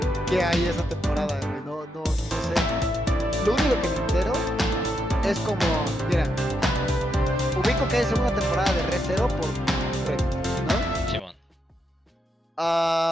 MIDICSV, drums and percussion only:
0, 0, Header, 1, 2, 480
1, 0, Start_track
1, 0, Key_signature, 0, "minor"
1, 0, Tempo, 508475
1, 20, Time_signature, 4, 2, 24, 8
1, 10567, End_track
2, 0, Start_track
2, 0, Title_t, "Drums"
2, 19, Note_on_c, 9, 36, 109
2, 20, Note_on_c, 9, 42, 92
2, 114, Note_off_c, 9, 36, 0
2, 114, Note_off_c, 9, 42, 0
2, 140, Note_on_c, 9, 42, 39
2, 234, Note_off_c, 9, 42, 0
2, 260, Note_on_c, 9, 42, 71
2, 354, Note_off_c, 9, 42, 0
2, 380, Note_on_c, 9, 42, 40
2, 474, Note_off_c, 9, 42, 0
2, 498, Note_on_c, 9, 38, 114
2, 498, Note_on_c, 9, 42, 93
2, 499, Note_on_c, 9, 36, 114
2, 593, Note_off_c, 9, 38, 0
2, 593, Note_off_c, 9, 42, 0
2, 594, Note_off_c, 9, 36, 0
2, 619, Note_on_c, 9, 42, 38
2, 714, Note_off_c, 9, 42, 0
2, 739, Note_on_c, 9, 36, 56
2, 740, Note_on_c, 9, 42, 37
2, 834, Note_off_c, 9, 36, 0
2, 834, Note_off_c, 9, 42, 0
2, 860, Note_on_c, 9, 42, 41
2, 955, Note_off_c, 9, 42, 0
2, 979, Note_on_c, 9, 36, 111
2, 979, Note_on_c, 9, 42, 94
2, 1074, Note_off_c, 9, 36, 0
2, 1074, Note_off_c, 9, 42, 0
2, 1101, Note_on_c, 9, 42, 42
2, 1195, Note_off_c, 9, 42, 0
2, 1219, Note_on_c, 9, 42, 69
2, 1314, Note_off_c, 9, 42, 0
2, 1340, Note_on_c, 9, 42, 42
2, 1434, Note_off_c, 9, 42, 0
2, 1940, Note_on_c, 9, 36, 111
2, 1940, Note_on_c, 9, 42, 100
2, 1940, Note_on_c, 9, 49, 107
2, 2034, Note_off_c, 9, 36, 0
2, 2035, Note_off_c, 9, 42, 0
2, 2035, Note_off_c, 9, 49, 0
2, 2062, Note_on_c, 9, 42, 43
2, 2156, Note_off_c, 9, 42, 0
2, 2180, Note_on_c, 9, 46, 105
2, 2274, Note_off_c, 9, 46, 0
2, 2302, Note_on_c, 9, 42, 41
2, 2396, Note_off_c, 9, 42, 0
2, 2420, Note_on_c, 9, 36, 121
2, 2422, Note_on_c, 9, 38, 119
2, 2422, Note_on_c, 9, 39, 91
2, 2422, Note_on_c, 9, 42, 95
2, 2514, Note_off_c, 9, 36, 0
2, 2516, Note_off_c, 9, 38, 0
2, 2516, Note_off_c, 9, 39, 0
2, 2516, Note_off_c, 9, 42, 0
2, 2540, Note_on_c, 9, 42, 42
2, 2635, Note_off_c, 9, 42, 0
2, 2660, Note_on_c, 9, 36, 62
2, 2660, Note_on_c, 9, 46, 104
2, 2754, Note_off_c, 9, 36, 0
2, 2754, Note_off_c, 9, 46, 0
2, 2780, Note_on_c, 9, 42, 44
2, 2874, Note_off_c, 9, 42, 0
2, 2900, Note_on_c, 9, 36, 120
2, 2901, Note_on_c, 9, 42, 95
2, 2995, Note_off_c, 9, 36, 0
2, 2996, Note_off_c, 9, 42, 0
2, 3022, Note_on_c, 9, 42, 40
2, 3116, Note_off_c, 9, 42, 0
2, 3142, Note_on_c, 9, 46, 112
2, 3236, Note_off_c, 9, 46, 0
2, 3261, Note_on_c, 9, 42, 44
2, 3355, Note_off_c, 9, 42, 0
2, 3380, Note_on_c, 9, 36, 118
2, 3382, Note_on_c, 9, 38, 120
2, 3382, Note_on_c, 9, 39, 97
2, 3382, Note_on_c, 9, 42, 98
2, 3474, Note_off_c, 9, 36, 0
2, 3477, Note_off_c, 9, 38, 0
2, 3477, Note_off_c, 9, 39, 0
2, 3477, Note_off_c, 9, 42, 0
2, 3502, Note_on_c, 9, 42, 44
2, 3596, Note_off_c, 9, 42, 0
2, 3621, Note_on_c, 9, 46, 106
2, 3716, Note_off_c, 9, 46, 0
2, 3741, Note_on_c, 9, 42, 42
2, 3836, Note_off_c, 9, 42, 0
2, 3860, Note_on_c, 9, 36, 126
2, 3860, Note_on_c, 9, 42, 93
2, 3954, Note_off_c, 9, 42, 0
2, 3955, Note_off_c, 9, 36, 0
2, 3980, Note_on_c, 9, 42, 42
2, 4075, Note_off_c, 9, 42, 0
2, 4100, Note_on_c, 9, 46, 101
2, 4194, Note_off_c, 9, 46, 0
2, 4220, Note_on_c, 9, 42, 39
2, 4315, Note_off_c, 9, 42, 0
2, 4338, Note_on_c, 9, 38, 124
2, 4338, Note_on_c, 9, 39, 90
2, 4338, Note_on_c, 9, 42, 90
2, 4340, Note_on_c, 9, 36, 124
2, 4433, Note_off_c, 9, 38, 0
2, 4433, Note_off_c, 9, 39, 0
2, 4433, Note_off_c, 9, 42, 0
2, 4434, Note_off_c, 9, 36, 0
2, 4459, Note_on_c, 9, 42, 40
2, 4553, Note_off_c, 9, 42, 0
2, 4578, Note_on_c, 9, 46, 103
2, 4673, Note_off_c, 9, 46, 0
2, 4698, Note_on_c, 9, 42, 43
2, 4793, Note_off_c, 9, 42, 0
2, 4818, Note_on_c, 9, 42, 92
2, 4820, Note_on_c, 9, 36, 121
2, 4912, Note_off_c, 9, 42, 0
2, 4914, Note_off_c, 9, 36, 0
2, 4939, Note_on_c, 9, 42, 40
2, 5033, Note_off_c, 9, 42, 0
2, 5059, Note_on_c, 9, 46, 102
2, 5153, Note_off_c, 9, 46, 0
2, 5180, Note_on_c, 9, 42, 40
2, 5274, Note_off_c, 9, 42, 0
2, 5299, Note_on_c, 9, 38, 127
2, 5299, Note_on_c, 9, 39, 98
2, 5299, Note_on_c, 9, 46, 60
2, 5300, Note_on_c, 9, 36, 126
2, 5393, Note_off_c, 9, 38, 0
2, 5393, Note_off_c, 9, 39, 0
2, 5393, Note_off_c, 9, 46, 0
2, 5395, Note_off_c, 9, 36, 0
2, 5420, Note_on_c, 9, 42, 41
2, 5514, Note_off_c, 9, 42, 0
2, 5539, Note_on_c, 9, 46, 105
2, 5634, Note_off_c, 9, 46, 0
2, 5658, Note_on_c, 9, 42, 43
2, 5752, Note_off_c, 9, 42, 0
2, 5779, Note_on_c, 9, 42, 90
2, 5780, Note_on_c, 9, 36, 127
2, 5873, Note_off_c, 9, 42, 0
2, 5874, Note_off_c, 9, 36, 0
2, 5899, Note_on_c, 9, 42, 41
2, 5993, Note_off_c, 9, 42, 0
2, 6018, Note_on_c, 9, 46, 108
2, 6112, Note_off_c, 9, 46, 0
2, 6138, Note_on_c, 9, 42, 41
2, 6232, Note_off_c, 9, 42, 0
2, 6259, Note_on_c, 9, 38, 121
2, 6259, Note_on_c, 9, 39, 92
2, 6259, Note_on_c, 9, 42, 88
2, 6260, Note_on_c, 9, 36, 126
2, 6354, Note_off_c, 9, 36, 0
2, 6354, Note_off_c, 9, 38, 0
2, 6354, Note_off_c, 9, 39, 0
2, 6354, Note_off_c, 9, 42, 0
2, 6378, Note_on_c, 9, 42, 39
2, 6472, Note_off_c, 9, 42, 0
2, 6498, Note_on_c, 9, 46, 103
2, 6500, Note_on_c, 9, 36, 64
2, 6593, Note_off_c, 9, 46, 0
2, 6594, Note_off_c, 9, 36, 0
2, 6619, Note_on_c, 9, 42, 39
2, 6713, Note_off_c, 9, 42, 0
2, 6737, Note_on_c, 9, 42, 92
2, 6740, Note_on_c, 9, 36, 125
2, 6831, Note_off_c, 9, 42, 0
2, 6834, Note_off_c, 9, 36, 0
2, 6858, Note_on_c, 9, 42, 38
2, 6952, Note_off_c, 9, 42, 0
2, 6979, Note_on_c, 9, 46, 102
2, 7073, Note_off_c, 9, 46, 0
2, 7100, Note_on_c, 9, 42, 41
2, 7194, Note_off_c, 9, 42, 0
2, 7218, Note_on_c, 9, 38, 127
2, 7218, Note_on_c, 9, 39, 98
2, 7218, Note_on_c, 9, 42, 93
2, 7220, Note_on_c, 9, 36, 127
2, 7312, Note_off_c, 9, 38, 0
2, 7312, Note_off_c, 9, 39, 0
2, 7312, Note_off_c, 9, 42, 0
2, 7314, Note_off_c, 9, 36, 0
2, 7339, Note_on_c, 9, 42, 41
2, 7434, Note_off_c, 9, 42, 0
2, 7457, Note_on_c, 9, 46, 99
2, 7552, Note_off_c, 9, 46, 0
2, 7579, Note_on_c, 9, 42, 41
2, 7673, Note_off_c, 9, 42, 0
2, 7699, Note_on_c, 9, 42, 88
2, 7700, Note_on_c, 9, 36, 123
2, 7793, Note_off_c, 9, 42, 0
2, 7794, Note_off_c, 9, 36, 0
2, 7820, Note_on_c, 9, 42, 38
2, 7914, Note_off_c, 9, 42, 0
2, 7938, Note_on_c, 9, 46, 104
2, 8032, Note_off_c, 9, 46, 0
2, 8058, Note_on_c, 9, 42, 37
2, 8153, Note_off_c, 9, 42, 0
2, 8179, Note_on_c, 9, 38, 127
2, 8179, Note_on_c, 9, 39, 89
2, 8179, Note_on_c, 9, 42, 87
2, 8180, Note_on_c, 9, 36, 127
2, 8273, Note_off_c, 9, 38, 0
2, 8273, Note_off_c, 9, 39, 0
2, 8273, Note_off_c, 9, 42, 0
2, 8274, Note_off_c, 9, 36, 0
2, 8298, Note_on_c, 9, 38, 36
2, 8298, Note_on_c, 9, 42, 38
2, 8392, Note_off_c, 9, 38, 0
2, 8392, Note_off_c, 9, 42, 0
2, 8418, Note_on_c, 9, 46, 107
2, 8512, Note_off_c, 9, 46, 0
2, 8538, Note_on_c, 9, 42, 39
2, 8632, Note_off_c, 9, 42, 0
2, 8659, Note_on_c, 9, 36, 126
2, 8659, Note_on_c, 9, 42, 88
2, 8753, Note_off_c, 9, 42, 0
2, 8754, Note_off_c, 9, 36, 0
2, 8778, Note_on_c, 9, 42, 38
2, 8872, Note_off_c, 9, 42, 0
2, 8897, Note_on_c, 9, 46, 106
2, 8992, Note_off_c, 9, 46, 0
2, 9018, Note_on_c, 9, 42, 40
2, 9113, Note_off_c, 9, 42, 0
2, 9138, Note_on_c, 9, 38, 127
2, 9138, Note_on_c, 9, 39, 88
2, 9138, Note_on_c, 9, 46, 61
2, 9139, Note_on_c, 9, 36, 120
2, 9233, Note_off_c, 9, 38, 0
2, 9233, Note_off_c, 9, 39, 0
2, 9233, Note_off_c, 9, 46, 0
2, 9234, Note_off_c, 9, 36, 0
2, 9259, Note_on_c, 9, 42, 38
2, 9353, Note_off_c, 9, 42, 0
2, 9378, Note_on_c, 9, 46, 99
2, 9472, Note_off_c, 9, 46, 0
2, 9499, Note_on_c, 9, 42, 38
2, 9593, Note_off_c, 9, 42, 0
2, 9618, Note_on_c, 9, 42, 89
2, 9619, Note_on_c, 9, 36, 117
2, 9712, Note_off_c, 9, 42, 0
2, 9713, Note_off_c, 9, 36, 0
2, 9739, Note_on_c, 9, 42, 39
2, 9834, Note_off_c, 9, 42, 0
2, 9859, Note_on_c, 9, 46, 110
2, 9953, Note_off_c, 9, 46, 0
2, 9980, Note_on_c, 9, 42, 38
2, 10074, Note_off_c, 9, 42, 0
2, 10099, Note_on_c, 9, 36, 124
2, 10100, Note_on_c, 9, 38, 116
2, 10100, Note_on_c, 9, 39, 85
2, 10100, Note_on_c, 9, 42, 92
2, 10193, Note_off_c, 9, 36, 0
2, 10194, Note_off_c, 9, 38, 0
2, 10194, Note_off_c, 9, 39, 0
2, 10194, Note_off_c, 9, 42, 0
2, 10219, Note_on_c, 9, 42, 36
2, 10313, Note_off_c, 9, 42, 0
2, 10339, Note_on_c, 9, 36, 65
2, 10339, Note_on_c, 9, 46, 103
2, 10433, Note_off_c, 9, 36, 0
2, 10433, Note_off_c, 9, 46, 0
2, 10460, Note_on_c, 9, 42, 41
2, 10554, Note_off_c, 9, 42, 0
2, 10567, End_track
0, 0, End_of_file